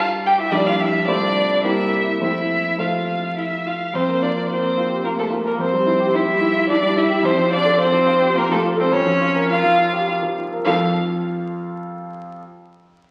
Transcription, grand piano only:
Already playing: G2 G3 D4 D5
0.51 A#1 G3 D4 D5
1.07 C2 A3 F4 C5
1.64 C2 A#3 G4 C5
2.20 F2 A3 A4 C5
2.78 F2 A3 A4 C5
3.94 F2
4.08 A#3
4.22 F4
4.36 A#4
4.50 F4
4.62 A#3
4.77 F4
4.89 G4
5.03 F4
5.16 A#3
5.30 F4
5.45 A#4
5.58 F2
5.72 G3
5.86 E4
6.00 G4
6.14 E4
6.27 G3
6.41 E4
6.55 F4
6.69 E4
6.82 G3
6.96 E4
7.10 G4
7.23 F2
7.37 F3
7.52 F4
7.66 A4
7.78 F4
7.92 F3
8.06 F4
8.22 G4
8.35 F4
8.50 F3
8.64 F4
8.77 A4
8.92 F2
9.06 F3
9.21 F4
9.35 A#4
9.50 F4
9.64 F3
9.78 F4
9.93 G4
10.08 F4
10.23 F3
10.38 F4
10.53 A#4
10.66 F2 F3 F4 A4 F5

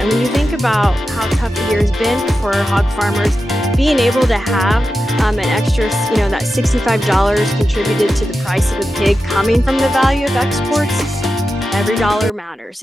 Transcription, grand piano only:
0.11 A#3 D4 E4 G4
0.35 A#3 D4 E4 G4
0.83 C4 D4 G4 A4
1.56 C4 D4 G4 A4
2.04 C4 D4 G4 A4
2.28 C4 D4 G4 A4
2.76 A#3 D4 F4 A5
3.49 A#3 D4 F4 A5
4.46 A#3 D4 F4 A#4
4.70 C4 D4 F4 A5
5.43 C4 D4 F4 A5
5.91 C4 D4 F4 A4
6.15 C4 D4 F4 A4
6.64 A#3 D4 E4 G4
7.37 A#3 D4 E4 G4
7.85 A#3 D4 E4 G4
8.09 A#3 D4 E4 G4
8.57 C4 D4 G4 A4
9.30 C4 D4 G4 A4
9.78 C4 D4 G4 A4
10.03 C4 D4 G4 A4
10.51 A#3 D4 F4 A5
11.24 A#3 D4 F4 A5
12.20 A#3 D4 F4 A#4

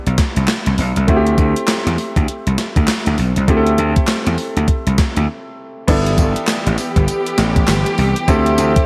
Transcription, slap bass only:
0.07 B1
0.37 C2
0.67 C2
0.78 B1
0.97 C2
1.08 D2
1.38 D2
1.87 E2
2.16 D2
2.47 C2
2.76 D2
3.07 D2
3.19 B1
3.37 C2
3.48 D2
3.78 D2
4.27 E2
4.57 D2
4.87 C2
5.17 D2
5.88 G1
6.18 G1
6.67 A1
6.96 G1
7.38 A1
7.68 G1
7.98 C2
8.28 D2
8.58 D2

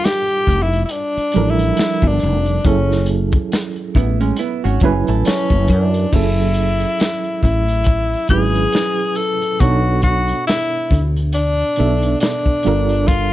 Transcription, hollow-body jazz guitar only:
3.96 B3 E4
4.21 G#3 C#4
4.39 B3 E4
4.64 C#4 F#4
4.84 C#4 G#4
5.08 E4 A4

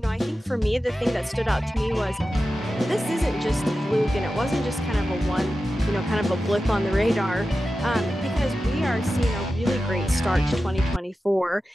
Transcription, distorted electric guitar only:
2.32 D3 F#3 A3 D4
3.20 D3 F#3 A3 D4
4.07 G2 D3 G3 B3 D4
4.92 G2 D3 G3 B3 D4
5.78 A2 E3 A3 C4 E4
6.64 A2 E3 A3 C4 E4
7.50 B2 F#3 B3 D4
8.37 B2 F#3 B3 D4
9.24 E2
9.50 E2
9.65 G2
10.08 E2
10.35 D3
10.50 E2
10.78 E2

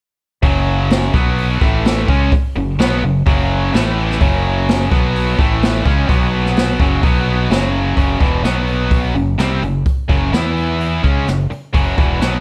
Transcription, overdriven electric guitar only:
0.43 F#2 C#3 F#3
1.13 B2 F#3 B3
1.61 A2 E3 A3
2.08 C#3 G#3 C#4
2.33 muted overdriven electric guitar stroke
2.56 F#2 C#3
2.79 B2 F#3 B3
3.02 F#2 C#3
3.27 F#2 C#3 F#3
3.74 A2 E3 A3
4.21 F#2 C#3 F#3
4.91 B2 F#3 B3
5.38 A2 E3 A3
5.85 C#3 G#3 C#4
6.08 B2 F#3 B3
6.79 F#2 C#3 F#3
7.03 B2 F#3 B3
7.50 F#2 C#3 F#3
7.97 F#2 C#3 F#3
8.21 E2 B2 E3
8.44 B2 F#3 B3
9.15 F#2 C#3
9.38 C3 G3 C4
9.62 F#2 C#3
10.08 F#2 C#3 F#3
10.32 E3 B3 E4
11.03 C#3 G#3 C#4
11.26 F#2 C#3
11.50 muted overdriven electric guitar stroke
11.73 F#2 C#3 F#3
11.97 E2 B2 E3
12.20 B2 F#3 B3

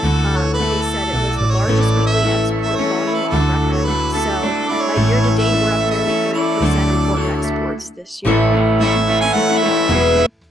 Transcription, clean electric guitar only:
1.69 A2
1.96 E3
2.24 E3
2.52 A3
2.79 C#4
3.07 E4
3.36 D3
3.62 F#3
3.88 F#3
4.15 A3
4.43 D4
4.70 E4
4.98 A2
5.27 E3
5.52 E3
5.81 A3
6.08 C#4
6.35 E4
6.63 D3
6.90 F#3
7.17 F#3
7.44 A3
8.25 A2 E3 A3 C#4 E4
8.53 E3 A3 C#4 E4
8.80 A2 E3 A3 C#4 E4
8.96 muted clean electric guitar stroke
9.07 E3 A3 C#4 E4
9.22 A3 C#4 E4
9.49 A3 C#4 E4
9.63 E3 A3 C#4 E4
9.89 E2 B2 E3 G#3 B3 E4
10.17 E3 G#3 B3 E4

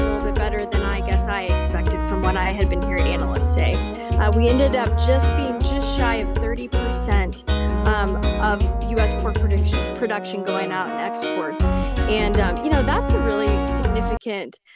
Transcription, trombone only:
Already playing: C#4
0.38 A#3
0.75 G#3
0.96 A#3
1.50 D#4
1.87 D#4
2.62 C#4
3.37 B3
3.74 G#3
3.95 A#3
4.49 G#3
4.87 A#3
5.62 C#4
6.37 C#4
6.73 B3
7.49 G#3
8.61 A#3
9.36 G#3
9.74 F#3
10.87 A#3
11.23 D#4
11.61 C#4
11.92 B3
11.99 A#3
12.36 A#3
12.74 C#4
13.85 A#3

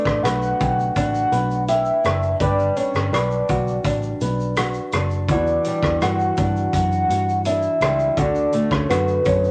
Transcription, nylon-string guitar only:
Already playing: A3 D4 B4
0.24 B4
0.59 G4
0.96 D4
1.32 B4
1.69 G4
2.04 D4
2.40 G3 B4
2.77 D4
3.13 B4
3.49 F#4
3.85 D4
4.21 B4
4.58 F#4
4.95 D4
5.30 E3 F#4
5.66 G3
6.02 F#4
6.38 D4
7.10 F#4
7.46 D4
7.82 G3
8.17 D3 F#4
8.54 A3
8.90 F#4
9.25 C#4

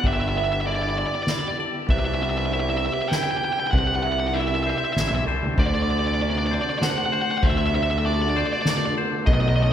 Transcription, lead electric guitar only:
0.06 E5
0.13 E5
0.21 E5
0.29 E5
0.38 E5
0.44 E5
0.53 E5
0.61 E5
0.67 D5
0.75 D5
0.82 D5
0.90 D5
0.98 D5
1.06 D5
1.15 D5
1.23 D5
1.31 D5
1.39 D5
1.48 D5
1.90 E5
1.99 E5
2.05 E5
2.14 E5
2.23 E5
2.30 E5
2.38 E5
2.46 E5
2.53 E5
2.60 E5
2.70 E5
2.77 E5
2.86 E5
2.93 E5
3.02 E5
3.08 E5 G5
3.16 G5
3.23 G5
3.31 G5
3.37 G5
3.45 G5
3.53 G5
3.60 G5
3.67 F#5 G5
3.79 F#5
3.87 F#5
3.96 F#5
4.03 F#5
4.12 F#5
4.20 F#5
4.28 F#5
4.34 E5
4.41 E5
4.48 E5
4.55 E5
4.64 E5
4.70 E5
4.78 E5
4.85 E5
4.93 E5
5.01 E5
5.09 E5
5.15 E5
5.59 D5
5.66 D5
5.75 D5
5.82 D5
5.90 D5
5.99 D5
6.07 D5
6.15 D5
6.22 D5
6.30 D5
6.38 D5
6.47 D5
6.54 D5
6.62 D5
6.70 D5
6.79 D5 F#5
6.90 F#5
6.98 F#5
7.06 F#5
7.14 F#5
7.22 F#5
7.31 F#5
7.38 F#5
7.43 E5
7.50 E5
7.58 E5
7.67 E5
7.75 E5
7.83 E5
7.91 E5
7.99 E5
8.06 D5
8.14 D5
8.22 D5
8.30 D5
8.38 D5
8.47 D5
8.53 D5
8.62 D5
8.70 D5
8.77 D5
8.86 D5
9.26 D#5
9.34 D#5
9.41 D#5
9.49 D#5
9.56 D#5
9.63 D#5

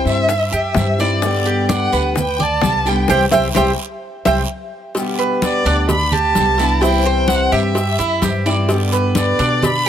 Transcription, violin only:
0.07 E5
0.55 E5
1.00 D5
1.71 F#5
2.18 G5
2.42 A5
2.88 G5
3.11 G5
3.33 G5
3.56 G5
4.27 G5
5.43 D5
5.90 B5
6.12 A5
6.80 G5
7.27 F#5
7.52 E5
9.17 D5
9.64 B5

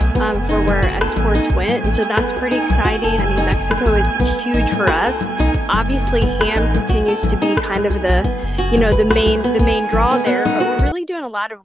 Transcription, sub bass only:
0.00 B1
0.34 F#1
1.16 A1
1.50 B1
1.84 A1
2.70 B1
3.04 F#1
3.86 A1
4.20 B1
4.54 A1
5.40 B1
5.73 F#1
6.55 A1
6.89 B1
7.23 A1
8.09 B1
8.43 F#1
9.10 B1
9.59 B1
9.93 A1
10.79 B1

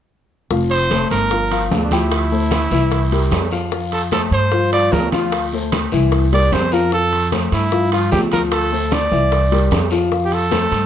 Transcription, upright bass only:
0.51 F1
1.11 G1
1.71 D2
2.71 C2
3.32 F2
4.31 G2
4.92 D2
5.92 C2
6.52 F2
7.52 G2
8.12 D2
9.11 C2
9.71 F2
10.71 G2

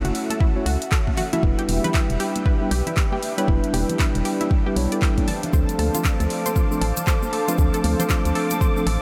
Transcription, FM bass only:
0.05 F#1
0.66 C#2
1.43 E1
1.69 E1
2.10 E1
2.71 B1
3.48 E1
3.74 E1
4.15 E1
4.76 B1
5.53 D2
5.79 D2
6.20 D2
6.82 A1
7.58 D2
7.84 D2
8.25 D2
8.87 A1

